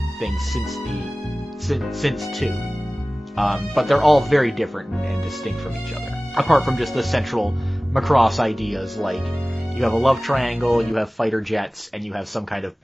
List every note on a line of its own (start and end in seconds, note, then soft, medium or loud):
0.00 0.64 G#3 medium
0.00 0.64 B3 medium
0.00 0.65 D4 medium
0.00 0.65 F#4 medium
0.00 1.83 B4 medium
0.00 0.27 A#5 loud
0.26 0.60 C#2 medium
0.26 0.85 B5 loud
0.64 1.58 G#3 medium
0.64 1.58 B3 medium
0.64 1.58 D4 medium
0.64 1.58 F#4 medium
0.64 1.59 G#4 medium
0.85 1.02 B1 medium
0.85 1.44 G#5 medium
1.24 1.41 A#1 medium
1.62 1.81 F#1 medium
1.81 2.15 G#1 loud
1.81 3.06 G#3 loud
1.81 3.06 C4 medium
1.81 3.06 D#4 medium
1.81 3.06 F#4 medium
1.81 3.06 C5 loud
2.20 2.93 F#5 loud
2.40 2.56 F#1 medium
2.59 2.93 A#1 loud
2.97 3.14 C2 medium
3.36 3.70 A#1 loud
3.36 3.72 D#5 medium
3.75 4.68 G#3 medium
3.75 4.68 C4 medium
3.75 4.68 D#4 medium
3.75 4.69 F#4 medium
3.75 4.69 C5 medium
3.75 4.52 F#5 loud
3.95 4.28 G#1 medium
4.91 5.25 F#1 loud
4.91 6.15 A#3 medium
4.91 6.16 C#4 medium
4.91 6.16 F4 medium
4.91 6.16 F#4 medium
4.91 6.16 C#5 medium
4.95 5.66 C#5 loud
5.50 5.69 G#1 medium
5.69 6.03 A#1 medium
5.69 6.08 F5 loud
6.08 6.24 B1 medium
6.08 7.62 F#5 loud
6.46 6.63 A#1 medium
6.65 6.82 G#1 medium
6.84 7.78 A#3 medium
6.84 7.78 C#4 medium
6.84 7.78 F#4 medium
6.84 7.79 C#5 medium
7.04 7.21 F#1 medium
7.44 7.60 F1 medium
7.62 7.79 F#1 medium
7.82 7.99 F1 medium
8.00 8.35 F#1 loud
8.00 8.78 A#3 medium
8.00 8.79 F4 medium
8.00 8.78 F#4 medium
8.00 8.79 G#4 medium
8.00 8.79 C#5 medium
8.59 8.76 G#1 medium
8.80 9.03 C#5 medium
8.97 9.13 A#3 medium
8.97 9.13 F4 medium
8.97 9.13 F#4 medium
8.97 9.13 G#4 medium
8.97 9.14 C#5 medium
9.06 9.31 D#5 medium
9.17 10.10 F1 medium
9.17 9.23 A3 medium
9.17 10.42 C#4 medium
9.17 10.42 F#4 medium
9.17 10.42 G#4 medium
9.17 10.43 D#5 medium
9.24 10.45 A#3 medium
9.33 9.57 F5 medium
9.59 10.09 F#5 medium
10.10 10.34 A#5 medium
10.34 10.68 A#1 medium
10.34 10.60 F5 medium
10.61 10.84 D#5 medium
10.71 10.92 B1 medium
10.71 10.92 B3 medium
10.71 10.92 D#4 medium
10.71 10.92 F4 medium
10.71 10.92 A#4 medium
10.71 10.79 C5 medium
10.79 10.92 C#5 medium
10.86 10.92 C#5 medium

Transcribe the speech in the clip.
thing since the since, since two. Um, but they're all very different and, and distinct from each other. Apart from just the central Macross ideas like you have a love triangle, you have fighter jets, and you have some kind of